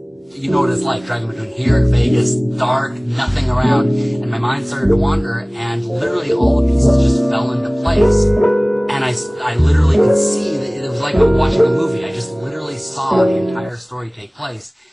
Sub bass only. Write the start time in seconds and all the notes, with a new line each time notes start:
1.68 B1
3.26 F#1
4.84 G1
6.42 C2
7.86 F#1
8.00 G#1
9.58 D#2
11.16 F#1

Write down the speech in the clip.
you know what it's like, driving between here and Vegas, dark, nothing around. And my mind started to wander, and literally all the pieces just fell into place. And I, I literally could see that it was like watching a movie. I just literally saw the entire story take place